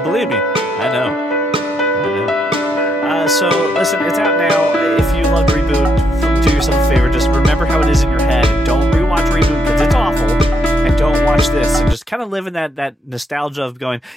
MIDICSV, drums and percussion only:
0, 0, Header, 1, 2, 480
1, 0, Start_track
1, 0, Tempo, 491803
1, 1029, Time_signature, 4, 2, 24, 8
1, 11643, End_track
2, 0, Start_track
2, 0, Title_t, "Drums"
2, 540, Note_on_c, 9, 37, 83
2, 638, Note_off_c, 9, 37, 0
2, 1501, Note_on_c, 9, 37, 96
2, 1598, Note_off_c, 9, 37, 0
2, 2459, Note_on_c, 9, 37, 90
2, 2557, Note_off_c, 9, 37, 0
2, 3425, Note_on_c, 9, 37, 91
2, 3523, Note_off_c, 9, 37, 0
2, 4390, Note_on_c, 9, 37, 80
2, 4488, Note_off_c, 9, 37, 0
2, 4863, Note_on_c, 9, 42, 46
2, 4869, Note_on_c, 9, 36, 105
2, 4961, Note_off_c, 9, 42, 0
2, 4967, Note_off_c, 9, 36, 0
2, 5110, Note_on_c, 9, 42, 81
2, 5208, Note_off_c, 9, 42, 0
2, 5229, Note_on_c, 9, 42, 56
2, 5327, Note_off_c, 9, 42, 0
2, 5348, Note_on_c, 9, 37, 89
2, 5349, Note_on_c, 9, 36, 104
2, 5350, Note_on_c, 9, 42, 52
2, 5446, Note_off_c, 9, 37, 0
2, 5447, Note_off_c, 9, 36, 0
2, 5448, Note_off_c, 9, 42, 0
2, 5600, Note_on_c, 9, 42, 83
2, 5697, Note_off_c, 9, 42, 0
2, 5709, Note_on_c, 9, 77, 59
2, 5710, Note_on_c, 9, 42, 55
2, 5806, Note_off_c, 9, 77, 0
2, 5808, Note_off_c, 9, 42, 0
2, 5831, Note_on_c, 9, 36, 99
2, 5843, Note_on_c, 9, 42, 49
2, 5928, Note_off_c, 9, 36, 0
2, 5941, Note_off_c, 9, 42, 0
2, 6064, Note_on_c, 9, 42, 74
2, 6161, Note_off_c, 9, 42, 0
2, 6200, Note_on_c, 9, 42, 60
2, 6298, Note_off_c, 9, 42, 0
2, 6312, Note_on_c, 9, 36, 106
2, 6313, Note_on_c, 9, 37, 96
2, 6313, Note_on_c, 9, 42, 44
2, 6409, Note_off_c, 9, 36, 0
2, 6411, Note_off_c, 9, 37, 0
2, 6411, Note_off_c, 9, 42, 0
2, 6437, Note_on_c, 9, 77, 64
2, 6535, Note_off_c, 9, 77, 0
2, 6554, Note_on_c, 9, 42, 84
2, 6651, Note_off_c, 9, 42, 0
2, 6669, Note_on_c, 9, 42, 62
2, 6766, Note_off_c, 9, 42, 0
2, 6794, Note_on_c, 9, 36, 114
2, 6794, Note_on_c, 9, 42, 56
2, 6891, Note_off_c, 9, 36, 0
2, 6891, Note_off_c, 9, 42, 0
2, 7032, Note_on_c, 9, 42, 83
2, 7129, Note_off_c, 9, 42, 0
2, 7154, Note_on_c, 9, 42, 51
2, 7252, Note_off_c, 9, 42, 0
2, 7272, Note_on_c, 9, 37, 91
2, 7274, Note_on_c, 9, 36, 113
2, 7276, Note_on_c, 9, 42, 47
2, 7369, Note_off_c, 9, 37, 0
2, 7371, Note_off_c, 9, 36, 0
2, 7374, Note_off_c, 9, 42, 0
2, 7512, Note_on_c, 9, 42, 80
2, 7610, Note_off_c, 9, 42, 0
2, 7632, Note_on_c, 9, 77, 60
2, 7634, Note_on_c, 9, 42, 59
2, 7730, Note_off_c, 9, 77, 0
2, 7732, Note_off_c, 9, 42, 0
2, 7748, Note_on_c, 9, 42, 50
2, 7754, Note_on_c, 9, 36, 108
2, 7846, Note_off_c, 9, 42, 0
2, 7852, Note_off_c, 9, 36, 0
2, 7989, Note_on_c, 9, 42, 79
2, 8087, Note_off_c, 9, 42, 0
2, 8109, Note_on_c, 9, 42, 59
2, 8207, Note_off_c, 9, 42, 0
2, 8222, Note_on_c, 9, 42, 43
2, 8229, Note_on_c, 9, 37, 97
2, 8234, Note_on_c, 9, 36, 106
2, 8320, Note_off_c, 9, 42, 0
2, 8327, Note_off_c, 9, 37, 0
2, 8332, Note_off_c, 9, 36, 0
2, 8470, Note_on_c, 9, 42, 83
2, 8568, Note_off_c, 9, 42, 0
2, 8598, Note_on_c, 9, 42, 56
2, 8695, Note_off_c, 9, 42, 0
2, 8707, Note_on_c, 9, 42, 54
2, 8714, Note_on_c, 9, 36, 112
2, 8805, Note_off_c, 9, 42, 0
2, 8811, Note_off_c, 9, 36, 0
2, 8945, Note_on_c, 9, 42, 86
2, 9043, Note_off_c, 9, 42, 0
2, 9079, Note_on_c, 9, 42, 61
2, 9177, Note_off_c, 9, 42, 0
2, 9188, Note_on_c, 9, 42, 58
2, 9192, Note_on_c, 9, 36, 114
2, 9193, Note_on_c, 9, 37, 92
2, 9286, Note_off_c, 9, 42, 0
2, 9289, Note_off_c, 9, 36, 0
2, 9291, Note_off_c, 9, 37, 0
2, 9430, Note_on_c, 9, 42, 80
2, 9528, Note_off_c, 9, 42, 0
2, 9549, Note_on_c, 9, 42, 60
2, 9565, Note_on_c, 9, 77, 56
2, 9647, Note_off_c, 9, 42, 0
2, 9663, Note_off_c, 9, 77, 0
2, 9671, Note_on_c, 9, 36, 110
2, 9673, Note_on_c, 9, 42, 47
2, 9769, Note_off_c, 9, 36, 0
2, 9770, Note_off_c, 9, 42, 0
2, 9916, Note_on_c, 9, 42, 84
2, 10013, Note_off_c, 9, 42, 0
2, 10033, Note_on_c, 9, 42, 67
2, 10131, Note_off_c, 9, 42, 0
2, 10151, Note_on_c, 9, 36, 108
2, 10152, Note_on_c, 9, 42, 46
2, 10160, Note_on_c, 9, 37, 93
2, 10248, Note_off_c, 9, 36, 0
2, 10250, Note_off_c, 9, 42, 0
2, 10258, Note_off_c, 9, 37, 0
2, 10268, Note_on_c, 9, 77, 56
2, 10365, Note_off_c, 9, 77, 0
2, 10399, Note_on_c, 9, 42, 96
2, 10496, Note_off_c, 9, 42, 0
2, 10509, Note_on_c, 9, 42, 58
2, 10606, Note_off_c, 9, 42, 0
2, 10628, Note_on_c, 9, 36, 111
2, 10641, Note_on_c, 9, 42, 50
2, 10726, Note_off_c, 9, 36, 0
2, 10738, Note_off_c, 9, 42, 0
2, 10878, Note_on_c, 9, 42, 81
2, 10975, Note_off_c, 9, 42, 0
2, 10997, Note_on_c, 9, 42, 53
2, 11094, Note_off_c, 9, 42, 0
2, 11108, Note_on_c, 9, 36, 110
2, 11114, Note_on_c, 9, 42, 47
2, 11115, Note_on_c, 9, 37, 101
2, 11206, Note_off_c, 9, 36, 0
2, 11211, Note_off_c, 9, 42, 0
2, 11213, Note_off_c, 9, 37, 0
2, 11351, Note_on_c, 9, 42, 89
2, 11448, Note_off_c, 9, 42, 0
2, 11463, Note_on_c, 9, 77, 57
2, 11474, Note_on_c, 9, 42, 62
2, 11561, Note_off_c, 9, 77, 0
2, 11571, Note_off_c, 9, 42, 0
2, 11588, Note_on_c, 9, 36, 111
2, 11589, Note_on_c, 9, 42, 47
2, 11643, Note_off_c, 9, 36, 0
2, 11643, Note_off_c, 9, 42, 0
2, 11643, End_track
0, 0, End_of_file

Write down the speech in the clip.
Believe me, I know. I know. Uh, so listen, it's out now. If you loved reboot, do yourself a favor. Just remember how it is in your head, and don't rewatch reboot because it's awful. And don't watch this, and just kind of live in that that nostalgia of going,